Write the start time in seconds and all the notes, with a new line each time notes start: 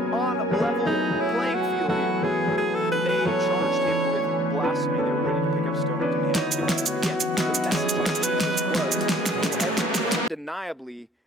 Already playing: F#3 A#3 B3 C#4 F#4 G#4 A#4 C#5 G#5
0.51 F#3 A#3 B3 C#4 G#4
0.60 F#3 A#3 B3 C#4 G#4
0.85 E3 F#3 A3 B3 D#4 E4 F#4 G#4 B4
1.10 F#3 A3 B3 E4 G#4
1.21 E4
1.55 F#4
1.88 F#3 A3 B3 E4 F#4 A4
2.22 F#3 A3 B3 E4 G#4
2.47 F#3 A3 B3 E4 G#4
2.58 G#4
2.75 A4
2.92 B4
3.09 B4
3.25 F#3 A3 B3 E4 A4 C#5
3.60 D3 E3 B3 C#4 D4 A4 C#5
3.85 E3 B3 C#4 D4 A4
4.62 E3 B3 C#4 D4 B4
4.97 E3 B3 C#4 D4 A4
5.22 E3 B3 C#4 D4 A4
6.00 E3 B3 C#4 D4 B4
6.34 E3 F#3 B3 C#4 D#4 E4 F#4 B4 C#5 D#5, snare, closed hi-hat, riser
6.52 closed hi-hat, cabasa
6.59 B3 D#4 E4 F#4
6.63 C#5
6.69 E4, snare, closed hi-hat
6.78 closed hi-hat, cabasa
6.86 F#4, closed hi-hat, cabasa
7.03 snare, closed hi-hat
7.20 closed hi-hat, cabasa
7.37 B3 D#4 E4 F#4 D#5, snare, closed hi-hat
7.55 closed hi-hat, cabasa
7.64 closed hi-hat
7.71 B3 D#4 E4 F#4 G#4 C#5, snare, closed hi-hat
7.89 closed hi-hat, cabasa
7.96 B3 D#4 E4 F#4
8.00 C#5
8.06 snare, closed hi-hat
8.15 closed hi-hat, cabasa
8.23 B4, closed hi-hat, cabasa
8.40 B4, snare, closed hi-hat
8.58 closed hi-hat, cabasa
8.74 B3 D#4 E4 F#4 G#4 D#5, snare, closed hi-hat
8.92 closed hi-hat, cabasa
9.01 closed hi-hat
9.08 G#3 A#3 C#4 F#4 G#4 B4 C#5 A#5, snare, closed hi-hat
9.26 snare, closed hi-hat, cabasa
9.33 A#2 C#4 F#4 G#4 B4
9.43 snare, closed hi-hat
9.52 closed hi-hat, cabasa
9.61 snare, closed hi-hat, cabasa
9.77 A#3 C#4 F#4 G#4 B4, snare, closed hi-hat
9.95 snare, closed hi-hat, cabasa
10.02 A#2 C#4 F#4 G#4 B4
10.12 snare, closed hi-hat